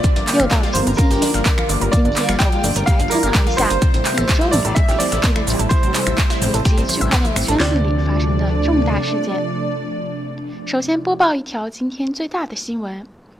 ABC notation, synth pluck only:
X:1
M:4/4
L:1/16
Q:1/4=127
K:Dm
V:1 name="Synth pluck"
D D g f G F B B F G D f d F d B | F D d f d F D B G D d f d F D B | C C g e G E A A E G C e c E c A | E C c e c E C A G C c e c E C A |
C2 z12 z2 | z16 |]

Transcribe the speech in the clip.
又到了星期一，今天我们一起来探讨一下一周以来比特币的涨幅，以及区块链的圈子里发生的重大事件。首先播报一条今天最大的新闻：